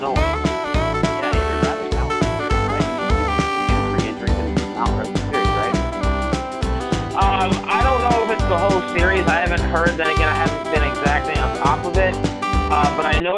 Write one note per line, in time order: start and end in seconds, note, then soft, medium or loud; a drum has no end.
0.05 0.16 G3 medium
0.05 0.17 B3 medium
0.05 0.17 D4 medium
0.05 0.16 G4 medium
0.05 muted upright bass stroke medium
0.16 0.50 D2 medium
0.16 0.35 D3 medium
0.16 0.35 A3 medium
0.16 0.35 D4 medium
0.16 0.36 E4 loud
0.16 0.36 F#4 medium
0.16 0.35 A4 medium
0.16 kick loud
0.16 open hi-hat medium
0.35 0.46 F#4 medium
0.35 0.46 A4 medium
0.39 0.46 D4 soft
0.45 0.64 A3 medium
0.45 0.65 D4 medium
0.45 0.66 E4 loud
0.45 0.64 F#4 medium
0.45 0.62 A4 medium
0.45 snare loud
0.45 open hi-hat soft
0.64 0.74 D4 loud
0.64 0.74 D4 soft
0.64 0.75 F#4 medium
0.64 0.75 A4 medium
0.64 muted upright bass stroke medium
0.74 1.08 A1 medium
0.74 0.93 D3 medium
0.74 0.93 A3 medium
0.74 0.93 D4 medium
0.74 0.93 E4 loud
0.74 0.93 F#4 medium
0.74 0.91 A4 medium
0.74 kick loud
0.74 open hi-hat medium
0.93 1.03 D4 soft
0.93 1.04 F#4 medium
0.93 1.04 A4 medium
0.93 1.03 A4 loud
1.03 1.22 A3 medium
1.03 1.23 D4 medium
1.03 1.22 E4 medium
1.03 1.22 F#4 medium
1.03 1.20 A4 medium
1.03 snare loud
1.03 open hi-hat soft
1.21 1.34 D4 loud
1.21 1.32 D4 medium
1.21 1.33 F#4 medium
1.21 1.33 A4 medium
1.21 muted upright bass stroke medium
1.32 1.67 D2 medium
1.32 1.51 D3 medium
1.32 1.90 A3 loud
1.32 1.52 A3 medium
1.32 1.52 D4 medium
1.32 1.50 F#4 medium
1.32 1.49 A4 medium
1.32 kick loud
1.32 open hi-hat medium
1.50 1.61 D4 soft
1.50 1.62 F#4 soft
1.50 1.62 A4 medium
1.61 1.81 A3 medium
1.61 1.81 D4 medium
1.61 1.81 F#4 medium
1.61 1.78 A4 medium
1.61 snare loud
1.61 open hi-hat medium
1.80 1.92 D4 medium
1.80 1.92 F#4 medium
1.80 1.92 A4 medium
1.80 muted upright bass stroke medium
1.91 2.08 B1 medium
1.91 2.10 D3 medium
1.91 2.11 A3 medium
1.91 2.11 D4 medium
1.91 2.11 F#4 medium
1.91 2.08 A4 loud
1.91 kick loud
1.91 open hi-hat medium
2.10 2.21 D4 soft
2.10 2.22 F#4 medium
2.10 2.21 A4 medium
2.10 2.23 A4 loud
2.21 2.37 A1 medium
2.21 2.40 A3 medium
2.21 2.41 D4 medium
2.21 2.41 E4 loud
2.21 2.39 F#4 medium
2.21 2.37 A4 medium
2.21 snare loud
2.21 open hi-hat medium
2.39 2.49 D4 medium
2.39 2.51 D4 soft
2.39 2.51 F#4 medium
2.39 2.50 A4 medium
2.39 muted upright bass stroke medium
2.50 2.84 G1 loud
2.50 2.69 G2 medium
2.50 2.69 D3 medium
2.50 2.70 G3 medium
2.50 2.70 B3 medium
2.50 2.69 D4 medium
2.50 2.67 G4 medium
2.50 2.68 A4 loud
2.50 kick loud
2.50 open hi-hat medium
2.68 2.79 G3 soft
2.68 2.80 B3 soft
2.68 2.81 D4 soft
2.68 2.80 G4 medium
2.68 2.82 A4 loud
2.80 2.99 G3 medium
2.80 2.99 B3 medium
2.80 2.99 D4 medium
2.80 3.00 E4 loud
2.80 2.97 G4 medium
2.80 snare loud
2.80 open hi-hat medium
2.98 3.09 G3 soft
2.98 3.10 B3 soft
2.98 3.12 D4 loud
2.98 3.10 D4 medium
2.98 3.10 G4 medium
2.98 muted upright bass stroke medium
3.10 3.43 D2 medium
3.10 3.28 G2 medium
3.10 3.28 D3 medium
3.10 3.28 G3 medium
3.10 3.29 B3 medium
3.10 3.28 D4 medium
3.10 3.27 G4 medium
3.10 3.30 A4 loud
3.10 kick loud
3.10 open hi-hat medium
3.28 3.39 G3 soft
3.28 3.39 B3 soft
3.28 3.40 D4 medium
3.28 3.39 G4 medium
3.28 4.14 G4 loud
3.39 3.58 G3 medium
3.39 3.58 B3 medium
3.39 3.57 D4 medium
3.39 snare loud
3.39 open hi-hat soft
3.43 3.56 G4 medium
3.57 3.68 G3 soft
3.57 3.69 B3 soft
3.57 3.69 D4 medium
3.57 3.68 G4 medium
3.57 muted upright bass stroke medium
3.68 4.02 G1 loud
3.68 3.87 G2 medium
3.68 3.87 D3 loud
3.68 3.87 G3 medium
3.68 3.88 B3 medium
3.68 3.87 D4 loud
3.68 3.86 G4 loud
3.68 kick loud
3.68 open hi-hat medium
3.87 3.97 G3 soft
3.87 3.98 B3 medium
3.87 3.98 D4 medium
3.87 3.98 G4 medium
3.98 4.16 G3 medium
3.98 4.17 B3 medium
3.98 4.17 D4 medium
3.98 4.15 G4 medium
3.98 snare loud
3.98 open hi-hat medium
4.16 4.27 G3 medium
4.16 4.28 B3 medium
4.16 4.28 D4 medium
4.16 4.27 G4 medium
4.16 muted upright bass stroke medium
4.27 4.61 D2 medium
4.27 4.46 G2 medium
4.27 4.46 D3 loud
4.27 4.46 G3 medium
4.27 4.47 B3 loud
4.27 4.46 D4 loud
4.27 4.45 G4 loud
4.27 kick loud
4.27 open hi-hat medium
4.46 4.56 G3 medium
4.46 4.57 B3 medium
4.46 4.57 D4 medium
4.46 4.57 G4 medium
4.57 4.75 G3 medium
4.57 4.76 B3 medium
4.57 4.75 D4 medium
4.57 4.73 G4 medium
4.57 snare loud
4.57 open hi-hat medium
4.75 4.86 G3 soft
4.75 4.86 B3 medium
4.75 4.87 D4 medium
4.75 4.86 G4 medium
4.75 muted upright bass stroke medium
4.86 4.99 G1 medium
4.86 5.04 G2 medium
4.86 5.05 D3 medium
4.86 5.05 G3 medium
4.86 5.05 B3 medium
4.86 5.04 D4 medium
4.86 5.03 G4 loud
4.86 kick loud
4.86 closed hi-hat medium
5.04 5.14 G3 soft
5.04 5.15 B3 medium
5.04 5.16 D4 medium
5.04 5.15 G4 medium
5.04 closed hi-hat medium
5.15 5.31 G1 medium
5.15 5.34 G3 medium
5.15 5.34 B3 medium
5.15 5.34 D4 medium
5.15 snare loud
5.15 closed hi-hat medium
5.19 5.33 G4 medium
5.33 5.46 B3 soft
5.33 5.46 D4 medium
5.33 5.74 G4 loud
5.33 5.45 G4 medium
5.33 closed hi-hat medium
5.38 5.46 G3 soft
5.45 5.61 A1 medium
5.45 5.64 G2 medium
5.45 5.64 D3 medium
5.45 5.64 G3 medium
5.45 5.64 B3 medium
5.45 5.64 D4 medium
5.45 5.62 G4 medium
5.45 kick loud
5.45 closed hi-hat medium
5.63 5.73 G3 soft
5.63 5.74 B3 soft
5.63 5.75 D4 soft
5.63 5.74 G4 medium
5.63 muted upright bass stroke medium
5.63 closed hi-hat medium
5.72 5.90 B1 medium
5.72 5.93 G3 medium
5.72 5.93 B3 medium
5.72 5.91 E4 loud
5.72 snare loud
5.72 closed hi-hat medium
5.76 5.92 D4 medium
5.76 5.91 G4 medium
5.92 6.02 G3 soft
5.92 6.04 B3 soft
5.92 6.04 D4 medium
5.92 6.03 E4 medium
5.92 6.03 G4 soft
5.92 closed hi-hat medium
6.01 6.37 C2 medium
6.01 6.22 C3 medium
6.01 6.22 G3 medium
6.01 6.22 C4 medium
6.01 6.34 D4 loud
6.01 6.21 E4 medium
6.01 kick loud
6.01 closed hi-hat medium
6.05 6.20 G4 medium
6.21 6.32 C4 soft
6.21 6.33 E4 soft
6.21 6.32 G4 medium
6.21 closed hi-hat medium
6.32 6.51 G3 medium
6.32 6.63 C4 medium
6.32 6.51 C4 medium
6.32 6.52 E4 medium
6.32 6.50 G4 medium
6.32 snare loud
6.32 closed hi-hat medium
6.51 6.61 C4 soft
6.51 6.61 E4 soft
6.51 6.62 G4 soft
6.51 muted upright bass stroke medium
6.51 closed hi-hat medium
6.61 6.78 B1 medium
6.61 6.80 C3 medium
6.61 6.81 G3 medium
6.61 6.82 A3 medium
6.61 6.81 C4 medium
6.61 6.80 E4 medium
6.61 6.79 G4 medium
6.61 kick loud
6.61 closed hi-hat medium
6.80 7.10 B3 medium
6.80 6.90 C4 soft
6.80 6.91 E4 soft
6.80 6.91 G4 medium
6.80 closed hi-hat medium
6.90 7.08 A1 medium
6.90 7.10 G3 medium
6.90 7.10 C4 medium
6.90 7.10 E4 medium
6.90 7.08 G4 medium
6.90 snare loud
6.90 closed hi-hat medium
7.10 7.22 C4 soft
7.10 7.22 E4 soft
7.10 7.21 G4 medium
7.10 muted upright bass stroke medium
7.10 closed hi-hat medium
7.21 7.56 G1 medium
7.21 7.40 G2 medium
7.21 7.40 D3 medium
7.21 7.40 G3 medium
7.21 7.40 B3 loud
7.21 7.40 D4 medium
7.21 7.38 G4 loud
7.21 kick loud
7.21 closed hi-hat medium
7.40 7.49 G3 soft
7.40 7.50 B3 medium
7.40 7.51 D4 medium
7.40 7.51 G4 medium
7.40 closed hi-hat medium
7.50 7.69 G3 medium
7.50 7.70 B3 medium
7.50 7.70 D4 medium
7.50 7.68 G4 medium
7.50 snare loud
7.50 closed hi-hat medium
7.69 7.80 G3 soft
7.69 7.81 B3 soft
7.69 7.81 D4 medium
7.69 7.80 G4 medium
7.69 8.08 G4 loud
7.69 muted upright bass stroke medium
7.69 closed hi-hat medium
7.80 8.14 D2 medium
7.80 7.99 G2 medium
7.80 7.99 D3 medium
7.80 7.99 G3 medium
7.80 8.00 B3 medium
7.80 7.98 D4 medium
7.80 7.98 G4 medium
7.80 kick loud
7.80 closed hi-hat medium
7.99 8.08 G3 soft
7.99 8.10 B3 soft
7.99 8.10 D4 soft
7.99 8.10 G4 medium
7.99 closed hi-hat medium
8.09 8.28 G3 medium
8.09 8.29 B3 medium
8.09 8.29 D4 medium
8.09 8.42 E4 loud
8.09 8.27 G4 medium
8.09 snare loud
8.09 closed hi-hat medium
8.28 8.40 G3 soft
8.28 8.39 B3 soft
8.28 8.40 D4 medium
8.28 8.39 G4 medium
8.28 muted upright bass stroke medium
8.28 closed hi-hat medium
8.39 8.73 G1 medium
8.39 8.58 G2 medium
8.39 8.58 D3 medium
8.39 8.59 G3 medium
8.39 8.59 B3 medium
8.39 8.70 D4 loud
8.39 8.58 D4 medium
8.39 8.57 G4 medium
8.39 kick loud
8.39 closed hi-hat medium
8.58 8.68 G3 soft
8.58 8.69 B3 soft
8.58 8.70 D4 medium
8.58 8.69 G4 medium
8.58 closed hi-hat medium
8.69 8.88 G3 medium
8.69 8.88 B3 medium
8.69 8.99 D4 medium
8.69 8.87 D4 medium
8.69 8.86 G4 medium
8.69 snare loud
8.69 closed hi-hat medium
8.87 8.98 G3 soft
8.87 8.98 B3 soft
8.87 8.98 D4 soft
8.87 8.99 G4 medium
8.87 muted upright bass stroke medium
8.87 closed hi-hat medium
8.98 9.32 D2 medium
8.98 9.17 G2 medium
8.98 9.17 D3 medium
8.98 9.18 G3 medium
8.98 9.18 B3 medium
8.98 9.17 D4 medium
8.98 9.17 E4 medium
8.98 9.16 G4 medium
8.98 kick loud
8.98 closed hi-hat medium
9.16 9.26 G3 soft
9.16 9.27 B3 soft
9.16 9.46 D4 medium
9.16 9.28 D4 soft
9.16 9.28 G4 medium
9.16 closed hi-hat medium
9.27 9.46 G3 medium
9.27 9.47 B3 medium
9.27 9.46 D4 medium
9.27 9.45 G4 medium
9.27 snare loud
9.27 closed hi-hat medium
9.46 9.57 G3 soft
9.46 9.59 B3 medium
9.46 9.58 D4 soft
9.46 9.58 G4 medium
9.46 kick medium
9.46 closed hi-hat medium
9.57 9.92 C2 medium
9.57 9.76 C3 medium
9.57 9.77 G3 medium
9.57 9.77 C4 medium
9.57 9.76 E4 medium
9.57 9.74 G4 medium
9.57 kick loud
9.57 closed hi-hat medium
9.75 9.85 C4 medium
9.75 9.87 E4 medium
9.75 9.87 G4 medium
9.75 closed hi-hat medium
9.85 10.05 G3 medium
9.85 10.06 C4 medium
9.85 10.04 E4 medium
9.85 10.03 G4 medium
9.85 snare loud
9.85 closed hi-hat medium
10.04 10.16 C4 soft
10.04 10.16 E4 soft
10.04 10.16 G4 medium
10.04 10.47 G4 loud
10.04 muted upright bass stroke medium
10.04 closed hi-hat medium
10.16 10.51 G1 medium
10.16 10.35 C3 medium
10.16 10.35 G3 medium
10.16 10.36 C4 medium
10.16 10.35 E4 medium
10.16 10.33 G4 medium
10.16 kick loud
10.16 closed hi-hat medium
10.34 10.46 C4 soft
10.34 10.46 E4 soft
10.34 10.46 G4 soft
10.34 closed hi-hat medium
10.45 10.65 G3 medium
10.45 10.65 C4 medium
10.45 10.64 E4 loud
10.45 10.64 E4 medium
10.45 10.63 G4 medium
10.45 snare loud
10.45 closed hi-hat medium
10.64 10.74 C4 soft
10.64 10.78 E4 medium
10.64 10.75 E4 soft
10.64 10.75 G4 medium
10.64 muted upright bass stroke medium
10.64 closed hi-hat medium
10.75 10.89 C2 medium
10.75 10.94 C3 medium
10.75 10.94 G3 medium
10.75 10.94 C4 medium
10.75 10.95 D4 loud
10.75 10.95 E4 medium
10.75 10.93 G4 medium
10.75 kick loud
10.75 closed hi-hat medium
10.94 11.06 C4 soft
10.94 11.08 D4 medium
10.94 11.07 E4 soft
10.94 11.06 G4 medium
10.94 muted upright bass stroke medium
10.94 closed hi-hat medium
11.05 11.21 C2 medium
11.05 11.24 G3 medium
11.05 11.35 C4 medium
11.05 11.25 C4 medium
11.05 11.24 E4 medium
11.05 11.23 G4 medium
11.05 snare loud
11.05 closed hi-hat medium
11.24 11.36 C4 soft
11.24 11.36 E4 soft
11.24 11.35 G4 medium
11.24 closed hi-hat medium
11.35 11.51 B1 medium
11.35 11.54 C3 medium
11.35 11.54 G3 medium
11.35 11.56 A3 medium
11.35 11.55 C4 medium
11.35 11.54 E4 medium
11.35 11.52 G4 medium
11.35 kick loud
11.35 closed hi-hat medium
11.53 11.84 B3 medium
11.53 11.65 C4 soft
11.53 11.65 E4 medium
11.53 11.65 G4 medium
11.53 closed hi-hat medium
11.64 11.80 A1 medium
11.64 11.83 G3 medium
11.64 11.84 C4 medium
11.64 11.84 E4 medium
11.64 11.82 G4 medium
11.64 snare loud
11.64 closed hi-hat medium
11.83 11.94 C4 soft
11.83 11.95 E4 soft
11.83 11.94 G4 medium
11.83 muted upright bass stroke medium
11.83 closed hi-hat medium
11.93 12.28 G1 medium
11.93 12.13 G2 medium
11.93 12.13 D3 medium
11.93 12.13 G3 medium
11.93 12.13 B3 loud
11.93 12.13 D4 loud
11.93 12.11 G4 medium
11.93 kick loud
11.93 closed hi-hat medium
12.12 12.22 G3 soft
12.12 12.23 B3 medium
12.12 12.24 D4 medium
12.12 12.24 G4 medium
12.12 closed hi-hat medium
12.23 12.42 G3 medium
12.23 12.43 B3 medium
12.23 12.41 D4 medium
12.23 12.40 G4 medium
12.23 snare loud
12.23 closed hi-hat medium
12.41 12.52 G3 soft
12.41 12.53 B3 soft
12.41 12.54 D4 medium
12.41 12.53 G4 medium
12.41 12.69 G4 loud
12.41 muted upright bass stroke medium
12.41 closed hi-hat medium
12.53 12.87 D2 medium
12.53 12.72 G2 medium
12.53 12.72 D3 medium
12.53 12.72 G3 medium
12.53 12.72 B3 medium
12.53 12.71 D4 medium
12.53 12.70 G4 medium
12.53 kick loud
12.53 closed hi-hat medium
12.70 12.82 B3 soft
12.70 12.83 D4 soft
12.70 12.84 G4 loud
12.70 12.83 G4 medium
12.70 closed hi-hat medium
12.74 12.81 G3 soft
12.82 13.01 G3 medium
12.82 13.01 B3 medium
12.82 13.00 D4 medium
12.82 13.12 E4 loud
12.82 12.99 G4 medium
12.82 snare loud
12.82 closed hi-hat medium
13.00 13.12 G3 soft
13.00 13.12 B3 medium
13.00 13.13 D4 medium
13.00 13.12 G4 medium
13.00 muted upright bass stroke medium
13.00 closed hi-hat medium
13.11 13.20 G1 loud
13.11 13.20 G2 medium
13.11 13.20 D3 medium
13.11 13.20 G3 medium
13.11 13.20 B3 medium
13.11 13.20 D4 loud
13.11 13.20 D4 medium
13.11 13.20 G4 medium
13.11 kick loud
13.11 closed hi-hat medium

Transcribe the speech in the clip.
noise. Yeah, Avery Bradley's out for the series, right? I mean, his hamstring injury is going to keep him out the rest of the series, right? Um, I don't know if it's the whole series. I haven't heard. Then again, I haven't been exactly on top of it. Uh, but I know